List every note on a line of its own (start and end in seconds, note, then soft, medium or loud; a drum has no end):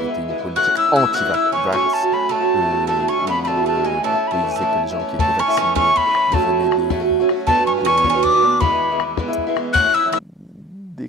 0.08 0.29 G#3 soft
0.08 0.28 B3 medium
0.08 0.27 E4 medium
0.28 0.38 G#3 medium
0.28 0.38 B3 medium
0.28 0.38 E4 medium
0.38 0.56 E3 medium
0.38 0.57 G#3 medium
0.38 0.57 B3 medium
0.38 0.57 E4 medium
0.56 0.67 A2 medium
0.56 0.67 E3 medium
0.56 0.67 A3 medium
0.56 0.67 C#4 medium
0.56 0.65 E4 medium
0.56 0.76 F#4 medium
0.56 0.75 F#6 medium
0.67 0.87 A3 soft
0.67 0.87 C#4 soft
0.67 0.85 E4 soft
0.77 0.94 E4 medium
0.77 0.95 E6 medium
0.86 0.96 A3 soft
0.86 0.97 C#4 medium
0.86 0.96 E4 soft
0.96 1.15 E3 soft
0.96 1.14 A3 soft
0.96 1.15 C#4 medium
0.96 1.13 E4 medium
0.96 1.15 E4 medium
0.96 1.16 E6 loud
1.14 1.25 A2 medium
1.14 1.25 E3 medium
1.14 1.25 A3 medium
1.14 1.24 C#4 medium
1.14 1.24 E4 medium
1.14 1.33 F#4 medium
1.14 1.36 F#6 medium
1.25 1.45 A3 soft
1.25 1.44 C#4 soft
1.25 1.43 E4 medium
1.34 1.52 E4 medium
1.34 1.53 E6 medium
1.44 1.53 A3 soft
1.44 1.54 C#4 soft
1.44 1.54 E4 soft
1.52 1.73 E3 medium
1.52 1.72 A3 medium
1.52 1.70 C#4 medium
1.52 1.73 C#4 medium
1.52 1.74 E4 medium
1.52 1.71 C#6 medium
1.72 1.83 A2 medium
1.72 1.83 F#3 medium
1.72 1.83 A3 medium
1.72 2.29 C#4 medium
1.72 1.83 C#4 medium
1.72 1.82 F#4 medium
1.72 1.95 C#6 loud
1.84 2.04 A3 soft
1.84 2.03 C#4 soft
1.84 2.01 F#4 soft
1.93 2.15 A5 medium
2.03 2.11 A3 soft
2.03 2.12 C#4 medium
2.03 2.12 F#4 medium
2.12 2.30 F#3 medium
2.12 2.30 A3 medium
2.12 2.31 C#4 medium
2.12 2.31 F#4 medium
2.12 2.33 B5 medium
2.29 2.41 A2 medium
2.29 2.41 F#3 medium
2.29 2.84 A3 medium
2.29 2.41 A3 medium
2.29 2.41 C#4 medium
2.29 2.40 F#4 medium
2.29 2.87 A5 medium
2.41 2.61 A3 soft
2.41 2.60 C#4 medium
2.41 2.59 F#4 medium
2.60 2.70 A3 soft
2.60 2.70 C#4 soft
2.60 2.70 F#4 medium
2.70 2.89 F#3 medium
2.70 2.88 A3 medium
2.70 2.89 C#4 medium
2.70 2.88 F#4 medium
2.87 2.98 D2 medium
2.87 2.99 A2 medium
2.87 2.99 D3 medium
2.87 3.08 A3 medium
2.87 2.99 A3 medium
2.87 2.99 D4 medium
2.87 2.98 F#4 medium
2.87 3.10 A5 medium
2.99 3.19 D3 soft
2.99 3.19 A3 soft
2.99 3.18 D4 soft
2.99 3.17 F#4 medium
3.08 3.26 C#4 medium
3.08 3.27 C#6 medium
3.18 3.27 D3 soft
3.18 3.28 A3 soft
3.18 3.28 D4 medium
3.18 3.27 F#4 medium
3.27 3.46 D3 soft
3.27 3.47 A3 medium
3.27 3.44 B3 medium
3.27 3.47 D4 medium
3.27 3.47 F#4 soft
3.27 3.41 B5 medium
3.43 3.56 D2 medium
3.43 3.56 A2 medium
3.43 3.65 A3 medium
3.43 3.49 B5 medium
3.48 3.57 D3 medium
3.48 3.56 A3 medium
3.48 3.56 D4 medium
3.48 3.55 F#4 medium
3.48 3.67 A5 medium
3.56 3.76 D3 soft
3.56 3.76 A3 medium
3.56 3.75 D4 soft
3.56 3.74 F#4 medium
3.66 3.83 A3 medium
3.66 3.88 A5 medium
3.75 3.83 D3 soft
3.75 3.84 A3 medium
3.75 3.85 D4 medium
3.75 3.85 F#4 medium
3.84 4.03 D3 soft
3.84 4.04 G#3 medium
3.84 4.03 A3 medium
3.84 4.04 D4 medium
3.84 4.04 F#4 medium
3.84 4.04 G#5 medium
4.03 4.13 A2 medium
4.03 4.14 E3 medium
4.03 4.14 A3 medium
4.03 4.28 A3 medium
4.03 4.13 C#4 medium
4.03 4.12 E4 medium
4.03 4.29 A5 medium
4.13 4.34 A3 soft
4.13 4.33 C#4 soft
4.13 4.32 E4 medium
4.27 4.54 A3 medium
4.27 4.33 B5 medium
4.32 4.42 A3 soft
4.32 4.43 C#4 soft
4.32 4.42 E4 medium
4.32 4.53 A5 medium
4.43 4.60 E3 medium
4.43 4.60 A3 medium
4.43 4.61 C#4 soft
4.43 4.61 E4 soft
4.51 4.58 G#5 medium
4.56 4.80 A3 medium
4.56 4.82 A5 medium
4.61 4.71 A2 medium
4.61 4.71 E3 medium
4.61 4.71 A3 medium
4.61 4.71 C#4 medium
4.61 4.69 E4 medium
4.70 4.91 A3 soft
4.70 4.90 C#4 soft
4.70 4.89 E4 medium
4.90 4.99 A3 soft
4.90 5.00 C#4 soft
4.90 5.00 E4 medium
5.00 5.18 E3 medium
5.00 5.19 A3 medium
5.00 5.19 C#4 medium
5.00 5.19 E4 medium
5.19 5.29 A2 medium
5.19 5.29 E3 medium
5.19 5.38 A3 medium
5.19 5.29 A3 medium
5.19 5.29 C#4 medium
5.19 5.28 E4 medium
5.19 5.41 A5 loud
5.19 bodhran medium
5.29 5.49 A3 soft
5.29 5.48 C#4 soft
5.29 5.46 E4 medium
5.39 5.56 C#4 medium
5.39 5.58 C#6 medium
5.48 5.56 A3 soft
5.48 5.57 C#4 soft
5.48 5.57 E4 medium
5.57 5.75 E3 medium
5.57 5.75 A3 medium
5.57 5.74 C#4 medium
5.57 5.75 C#4 medium
5.57 5.76 E4 medium
5.57 5.76 C#6 loud
5.57 bodhran medium
5.75 5.86 A2 medium
5.75 5.86 E3 medium
5.75 5.86 A3 medium
5.75 5.94 C#4 loud
5.75 5.86 C#4 medium
5.75 5.84 E4 medium
5.75 5.99 C#6 loud
5.75 bodhran medium
5.86 6.06 A3 soft
5.86 6.06 C#4 soft
5.86 6.05 E4 medium
5.96 6.30 B3 medium
5.96 6.35 B5 loud
5.96 bodhran soft
6.06 6.14 A3 medium
6.06 6.14 C#4 medium
6.06 6.15 E4 medium
6.14 6.33 E3 medium
6.14 6.32 A3 medium
6.14 6.32 C#4 medium
6.14 6.34 E4 medium
6.14 bodhran medium
6.32 6.43 A2 medium
6.32 6.43 F#3 medium
6.32 6.73 A3 medium
6.32 6.43 A3 medium
6.32 6.43 C#4 medium
6.32 6.42 F#4 medium
6.32 6.77 A5 medium
6.32 bodhran medium
6.43 6.62 A3 soft
6.43 6.63 C#4 soft
6.43 6.61 F#4 medium
6.62 6.71 A3 medium
6.62 6.71 C#4 soft
6.62 6.71 F#4 medium
6.71 6.89 F#3 medium
6.71 6.90 A3 medium
6.71 6.89 C#4 medium
6.71 6.90 F#4 medium
6.71 bodhran medium
6.90 7.00 A2 medium
6.90 7.00 F#3 medium
6.90 7.00 A3 medium
6.90 7.00 C#4 medium
6.90 6.99 F#4 medium
6.90 bodhran medium
7.00 7.20 A3 medium
7.00 7.20 C#4 medium
7.00 7.19 F#4 medium
7.11 bodhran soft
7.20 7.29 A3 medium
7.20 7.29 C#4 medium
7.20 7.29 F#4 medium
7.29 7.47 F#3 medium
7.29 7.48 A3 medium
7.29 7.48 C#4 medium
7.29 7.47 F#4 medium
7.29 bodhran medium
7.47 7.67 A3 medium
7.47 7.57 B3 medium
7.47 7.58 D4 medium
7.47 7.57 F#4 medium
7.47 7.56 B4 medium
7.47 7.66 A5 loud
7.47 bodhran medium
7.57 7.77 D4 soft
7.57 7.77 F#4 soft
7.57 7.76 B4 medium
7.67 7.84 C#4 medium
7.67 7.73 C#6 medium
7.77 7.86 D4 soft
7.77 7.86 F#4 soft
7.77 7.86 B4 medium
7.85 8.03 B3 medium
7.85 7.96 C#4 medium
7.85 8.04 D4 medium
7.85 8.04 F#4 medium
7.85 8.04 B4 medium
7.85 8.25 C#6 loud
7.85 bodhran medium
7.97 8.08 C#4 medium
8.04 8.14 B3 medium
8.04 8.14 D4 medium
8.04 8.14 F#4 medium
8.04 8.13 B4 medium
8.04 bodhran medium
8.10 8.22 C#4 medium
8.14 8.34 D4 soft
8.14 8.34 F#4 medium
8.14 8.33 B4 medium
8.23 8.58 D4 medium
8.23 8.62 D6 loud
8.23 bodhran soft
8.34 8.42 D4 soft
8.34 8.43 F#4 medium
8.34 8.43 B4 medium
8.42 8.60 B3 medium
8.42 8.61 D4 medium
8.42 8.61 F#4 medium
8.42 8.62 B4 medium
8.60 8.71 E3 medium
8.60 8.71 G#3 medium
8.60 9.01 B3 medium
8.60 8.71 B3 medium
8.60 8.70 E4 loud
8.60 9.04 B5 loud
8.60 bodhran medium
8.71 8.91 G#3 soft
8.71 8.90 B3 soft
8.71 8.89 E4 medium
8.90 8.99 G#3 soft
8.90 9.00 B3 medium
8.90 8.99 E4 soft
8.99 9.17 E3 medium
8.99 9.18 G#3 soft
8.99 9.18 B3 medium
8.99 9.19 E4 medium
8.99 bodhran medium
9.17 9.28 E3 medium
9.17 9.28 G#3 medium
9.17 9.28 B3 medium
9.17 9.27 E4 medium
9.17 bodhran medium
9.28 9.47 G#3 medium
9.28 9.47 B3 soft
9.28 9.46 E4 medium
9.38 bodhran soft
9.47 9.55 G#3 medium
9.47 9.56 B3 medium
9.47 9.56 E4 medium
9.56 9.74 E3 medium
9.56 9.75 G#3 medium
9.56 9.75 B3 medium
9.56 9.75 E4 medium
9.56 bodhran medium
9.73 9.84 A2 medium
9.73 9.85 E3 medium
9.73 9.85 A3 medium
9.73 9.84 C#4 medium
9.73 9.83 E4 medium
9.73 9.92 F#4 medium
9.73 9.96 F#6 loud
9.73 bodhran medium
9.84 10.04 A3 soft
9.84 10.03 C#4 soft
9.84 10.02 E4 soft
9.94 10.11 E4 medium
9.94 10.12 E6 loud
10.03 10.12 A3 soft
10.03 10.12 C#4 soft
10.03 10.12 E4 medium
10.12 10.19 E3 soft
10.12 10.19 A3 medium
10.12 10.19 C#4 medium
10.12 10.19 E4 medium
10.12 10.19 E6 loud
10.12 bodhran medium